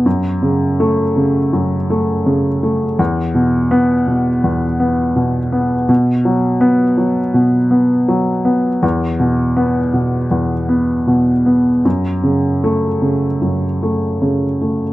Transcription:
\new Staff \with { instrumentName = "Grand piano" } { \clef bass \time 4/4 \key fis \dorian \tempo 4 = 81 << { r4 a4 r2 | r4 b4 r2 | r4 b4 r2 | r4 b4 r2 |
r4 a4 r2 | } \\ { fis,8 cis4 cis8 fis,8 a8 cis8 a8 | e,8 b,4 b,8 e,8 b8 b,8 b8 | b,8 fis4 fis8 b,8 b8 fis8 b8 | e,8 b,4 b,8 e,8 b8 b,8 b8 |
fis,8 cis4 cis8 fis,8 a8 cis8 a8 | } >> }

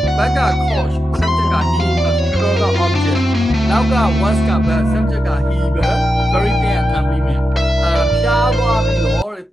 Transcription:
<<
  \new Staff \with { instrumentName = "Lead electric guitar" } { \time 12/8 \key d \dorian \tempo 4. = 52 fis''4 r8 c'''8 bes''16 f''16 d''16 cis''16 c''16 bes'16 f'16 d'16 c'16 bes16 a4.~ | a8 r4 g''2~ g''16 e''8 d''8. c''4 | }
  \new Staff \with { instrumentName = "Tonewheel organ" } { \time 12/8 \key d \dorian <c' e' fis'>1. | <ees' f' b'>8 <d' e' bes'>1~ <d' e' bes'>4. | }
  \new Staff \with { instrumentName = "Fingered electric bass" } { \clef bass \time 12/8 \key d \dorian d,4. e,4. fis,4. d,4. | c,4. bes,,4. c,4. a,,4. | }
>>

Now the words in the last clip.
back က caught subject က he a fever က object နောက်က was က bad subject က he ပဲ very thin and complement အာဖျားသွားပြီးတော့